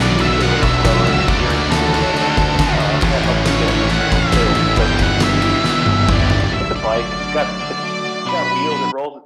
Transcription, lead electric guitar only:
0, 0, Header, 1, 2, 480
1, 0, Start_track
1, 0, Tempo, 437956
1, 1398, Time_signature, 4, 2, 24, 8
1, 9783, End_track
2, 0, Start_track
2, 0, Title_t, "Lead electric guitar"
2, 0, Program_c, 0, 29
2, 25, Note_on_c, 0, 74, 97
2, 217, Note_off_c, 0, 74, 0
2, 230, Note_on_c, 0, 76, 101
2, 460, Note_off_c, 0, 76, 0
2, 465, Note_on_c, 0, 78, 114
2, 675, Note_off_c, 0, 78, 0
2, 679, Note_on_c, 0, 76, 123
2, 1403, Note_off_c, 0, 76, 0
2, 1407, Note_on_c, 0, 74, 115
2, 1878, Note_on_c, 0, 69, 86
2, 1897, Note_off_c, 0, 74, 0
2, 3034, Note_off_c, 0, 69, 0
2, 3807, Note_on_c, 0, 73, 92
2, 4294, Note_off_c, 0, 73, 0
2, 4308, Note_on_c, 0, 78, 112
2, 4537, Note_off_c, 0, 78, 0
2, 4556, Note_on_c, 0, 76, 105
2, 5209, Note_off_c, 0, 76, 0
2, 5274, Note_on_c, 0, 79, 124
2, 5499, Note_off_c, 0, 79, 0
2, 5507, Note_on_c, 0, 78, 114
2, 5732, Note_off_c, 0, 78, 0
2, 5736, Note_on_c, 0, 76, 82
2, 6718, Note_on_c, 0, 74, 105
2, 6877, Note_off_c, 0, 76, 0
2, 7163, Note_off_c, 0, 74, 0
2, 7168, Note_on_c, 0, 76, 113
2, 7382, Note_off_c, 0, 76, 0
2, 7406, Note_on_c, 0, 74, 89
2, 8112, Note_off_c, 0, 74, 0
2, 8125, Note_on_c, 0, 74, 92
2, 9085, Note_on_c, 0, 71, 79
2, 9110, Note_off_c, 0, 74, 0
2, 9783, Note_off_c, 0, 71, 0
2, 9783, End_track
0, 0, End_of_file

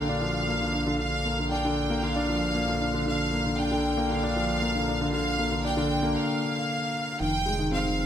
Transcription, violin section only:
0, 0, Header, 1, 2, 480
1, 0, Start_track
1, 0, Tempo, 517241
1, 924, Time_signature, 4, 2, 24, 8
1, 7476, End_track
2, 0, Start_track
2, 0, Title_t, "Violin section"
2, 0, Program_c, 0, 48
2, 0, Note_on_c, 0, 77, 97
2, 912, Note_off_c, 0, 77, 0
2, 923, Note_on_c, 0, 77, 100
2, 1370, Note_off_c, 0, 77, 0
2, 1405, Note_on_c, 0, 79, 90
2, 1884, Note_off_c, 0, 79, 0
2, 1887, Note_on_c, 0, 77, 100
2, 2846, Note_off_c, 0, 77, 0
2, 2857, Note_on_c, 0, 77, 92
2, 3298, Note_off_c, 0, 77, 0
2, 3328, Note_on_c, 0, 79, 90
2, 3805, Note_on_c, 0, 77, 102
2, 3806, Note_off_c, 0, 79, 0
2, 4741, Note_off_c, 0, 77, 0
2, 4752, Note_on_c, 0, 77, 98
2, 5204, Note_off_c, 0, 77, 0
2, 5245, Note_on_c, 0, 79, 90
2, 5715, Note_on_c, 0, 77, 89
2, 5725, Note_off_c, 0, 79, 0
2, 6680, Note_off_c, 0, 77, 0
2, 6691, Note_on_c, 0, 79, 122
2, 7134, Note_off_c, 0, 79, 0
2, 7167, Note_on_c, 0, 77, 105
2, 7476, Note_off_c, 0, 77, 0
2, 7476, End_track
0, 0, End_of_file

